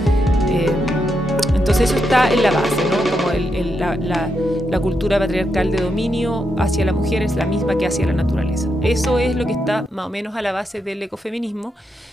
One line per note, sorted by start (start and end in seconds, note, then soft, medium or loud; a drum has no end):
0.00 3.29 F#3 medium
0.00 3.29 A3 medium
0.00 1.12 B3 medium
0.00 0.94 D#4 medium
0.00 3.29 F#4 medium
0.00 1.85 A4 medium
0.06 0.26 D1 loud
0.06 3.30 D3 medium
0.06 0.67 C#4 loud
0.06 0.84 G#4 loud
0.06 3.30 C#5 medium
0.06 kick loud
0.06 closed hi-hat medium
0.27 1.45 D1 loud
0.27 kick loud
0.27 closed hi-hat soft
0.34 closed hi-hat medium
0.40 closed hi-hat medium
0.47 closed hi-hat medium
0.67 1.28 C#4 medium
0.67 cross-stick medium
0.67 closed hi-hat medium
0.88 2.10 D4 loud
0.88 1.07 F#4 medium
0.88 finger snap loud
0.88 closed hi-hat medium
1.08 1.66 C#5 medium
1.08 closed hi-hat medium
1.29 2.77 C#4 medium
1.29 closed hi-hat medium
1.39 cross-stick medium
1.49 1.69 D1 loud
1.49 kick loud
1.49 closed hi-hat medium
1.70 3.29 D1 loud
1.70 2.91 F#4 loud
1.70 kick loud
1.70 snare medium
1.70 closed hi-hat medium
1.76 snare medium
1.83 snare medium
1.90 snare medium
1.90 closed hi-hat medium
1.97 snare medium
2.04 snare medium
2.10 2.71 D4 medium
2.10 snare medium
2.10 closed hi-hat medium
2.17 snare medium
2.24 snare medium
2.30 2.50 B4 medium
2.30 snare medium
2.30 closed hi-hat medium
2.37 snare medium
2.44 snare medium
2.51 2.70 A4 loud
2.51 snare medium
2.51 closed hi-hat medium
2.58 snare medium
2.64 snare medium
2.71 5.51 D4 medium
2.71 2.91 G#4 medium
2.71 snare medium
2.71 closed hi-hat medium
2.78 snare loud
2.85 snare medium
2.92 5.35 F#4 medium
2.92 3.11 F#4 medium
2.92 snare loud
2.92 closed hi-hat medium
2.99 snare medium
3.05 snare loud
3.12 3.32 E4 medium
3.12 snare loud
3.12 closed hi-hat medium
3.19 snare loud
3.26 snare loud
3.33 3.52 E1 loud
3.33 6.56 B2 medium
3.33 9.82 E3 medium
3.33 9.82 G#3 medium
3.33 6.56 D#4 medium
3.33 6.56 E4 medium
3.33 4.10 F#4 medium
3.53 4.72 E1 medium
4.14 4.34 E4 medium
4.14 finger snap loud
4.35 4.92 B4 medium
4.76 4.95 E1 loud
4.96 5.38 E1 loud
5.37 5.49 G#1 medium
5.47 5.57 E1 loud
5.57 6.55 E1 loud
5.57 5.77 A4 medium
5.78 finger snap loud
6.59 6.79 C#2 loud
6.59 9.83 C#3 medium
6.59 9.86 B3 medium
6.59 9.83 D#4 medium
6.59 7.37 G#4 loud
6.80 7.98 C#2 loud
7.41 7.60 E4 medium
7.41 finger snap loud
7.61 8.19 B4 medium
8.02 8.22 C#2 loud
8.23 8.81 C#2 loud
8.84 9.43 C#2 loud
8.84 9.03 A4 medium
9.04 9.23 G#4 medium
9.04 finger snap loud
9.24 9.44 F#4 medium
9.45 9.65 E4 medium
9.66 9.85 D#4 medium